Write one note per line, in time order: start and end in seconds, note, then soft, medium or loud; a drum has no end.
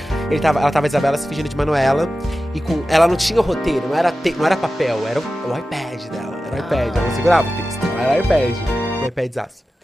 0.00 0.12 A3 medium
0.00 0.10 D4 medium
0.00 0.30 F4 soft
0.00 0.10 G4 medium
0.00 0.11 G4 medium
0.00 0.10 A4 medium
0.00 0.12 A4 medium
0.00 0.11 C5 soft
0.00 0.29 D5 medium
0.00 0.12 F5 soft
0.00 0.11 G5 medium
0.00 0.11 A5 medium
0.09 1.34 G1 medium
0.09 0.94 G2 medium
0.09 1.35 G2 medium
0.09 0.94 D3 medium
0.09 0.96 G3 medium
0.09 0.91 A#3 medium
0.09 0.96 A#3 medium
0.09 0.91 D4 medium
0.09 0.96 D4 medium
0.09 0.92 G4 medium
0.09 0.97 A#4 medium
0.09 0.92 A#4 medium
0.09 kick medium
0.09 closed hi-hat medium
0.09 riser medium
0.53 closed hi-hat medium
0.95 1.38 G2 medium
0.95 1.38 D3 medium
0.95 1.39 G3 medium
0.95 1.77 A#3 medium
0.95 1.39 A#3 medium
0.95 1.77 D4 medium
0.95 1.38 D4 medium
0.95 1.77 G4 medium
0.95 1.78 A#4 medium
0.95 1.37 A#4 medium
0.95 snare medium
0.95 closed hi-hat medium
1.38 2.20 G1 medium
1.38 1.80 G3 soft
1.38 1.81 A#3 soft
1.38 1.81 D4 soft
1.38 1.81 A#4 soft
1.38 closed hi-hat medium
1.60 kick medium
1.81 2.24 G3 medium
1.81 2.62 A#3 medium
1.81 2.24 A#3 medium
1.81 2.62 D4 medium
1.81 2.23 D4 medium
1.81 2.63 G4 medium
1.81 2.63 A#4 medium
1.81 2.22 A#4 medium
1.81 closed hi-hat medium
2.23 3.06 D2 medium
2.23 2.66 G3 soft
2.23 2.67 A#3 soft
2.23 2.67 D4 soft
2.23 2.67 A#4 medium
2.23 kick medium
2.23 closed hi-hat medium
2.66 3.52 G2 medium
2.66 3.51 D3 medium
2.66 3.52 G3 medium
2.66 3.53 A#3 medium
2.66 3.53 D4 medium
2.66 2.88 F4 soft
2.66 3.54 A#4 medium
2.66 2.87 D5 soft
2.66 snare medium
2.66 closed hi-hat medium
2.88 3.09 A4 soft
2.88 3.09 F5 medium
3.10 3.50 A#1 medium
3.10 3.30 A#4 soft
3.10 3.30 G5 soft
3.10 closed hi-hat medium
3.31 3.72 F4 soft
3.31 3.72 D5 soft
3.52 4.36 C3 medium
3.52 4.78 C3 medium
3.52 4.38 G3 medium
3.52 4.38 A#3 medium
3.52 4.34 C4 medium
3.52 4.34 D#4 medium
3.52 4.38 D#4 medium
3.52 4.34 G4 medium
3.52 4.39 A#4 medium
3.52 4.35 A#4 medium
4.38 4.81 C3 medium
4.38 4.81 G3 medium
4.38 4.81 A#3 medium
4.38 5.19 C4 medium
4.38 5.20 D#4 medium
4.38 4.81 D#4 medium
4.38 5.20 G4 medium
4.38 5.20 A4 medium
4.38 4.79 A#4 medium
4.80 5.23 A#3 soft
4.80 5.24 D#4 soft
4.80 5.24 A#4 soft
5.23 5.66 G3 medium
5.23 5.67 A#3 medium
5.23 6.05 C4 medium
5.23 6.06 D#4 medium
5.23 5.66 D#4 medium
5.23 6.06 G4 medium
5.23 6.06 A4 medium
5.23 5.65 A#4 medium
5.66 6.09 A#3 soft
5.66 6.10 D#4 soft
5.66 6.09 A#4 soft
6.09 6.95 C3 medium
6.09 6.95 G3 medium
6.09 6.30 A#3 soft
6.09 6.96 A#3 medium
6.09 6.96 D#4 medium
6.09 6.30 G4 soft
6.09 6.96 A#4 medium
6.09 snare soft
6.31 6.72 D4 soft
6.31 6.72 A#4 medium
6.53 mid tom medium
6.74 7.15 D#4 soft
6.74 7.15 C5 soft
6.74 floor tom medium
6.95 8.20 G1 medium
6.95 7.81 G2 medium
6.95 8.20 G2 medium
6.95 9.08 D3 medium
6.95 7.79 F3 medium
6.95 7.77 A#3 medium
6.95 7.81 A#3 medium
6.95 7.77 D4 medium
6.95 7.82 D4 medium
6.95 7.77 F4 medium
6.95 7.77 G4 medium
6.95 7.83 G4 medium
6.95 9.08 A#4 medium
6.95 7.78 A#4 medium
6.95 9.08 F5 medium
6.95 9.08 G5 medium
6.95 7.77 A5 medium
6.95 9.08 D6 medium
6.95 kick loud
6.95 crash medium
7.38 closed hi-hat medium
7.80 8.23 F3 medium
7.80 8.62 A#3 medium
7.80 8.24 A#3 medium
7.80 8.62 D4 medium
7.80 8.23 D4 medium
7.80 8.63 F4 medium
7.80 8.63 G4 medium
7.80 8.63 A#4 medium
7.80 8.67 G5 medium
7.80 snare loud
7.80 closed hi-hat medium
8.23 9.06 G1 medium
8.23 8.64 F3 soft
8.23 8.66 A#3 soft
8.23 8.66 D4 soft
8.23 8.66 G4 medium
8.23 kick medium
8.23 closed hi-hat medium
8.66 9.08 F3 medium
8.66 9.08 A#3 medium
8.66 9.08 D4 medium
8.66 9.08 F4 medium
8.66 9.08 G4 medium
8.66 9.08 A#4 medium
8.66 9.08 A#5 loud
8.66 kick medium
8.66 closed hi-hat medium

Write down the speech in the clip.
Ele tava, ela tava de Isabela se fingindo de Manuela. E com. Ela não tinha roteiro, não era, te- não era papel, era o, o iPad dela. Era o iPad. Ah. Ela não segurava o texto. Ela era iPad. No iPad.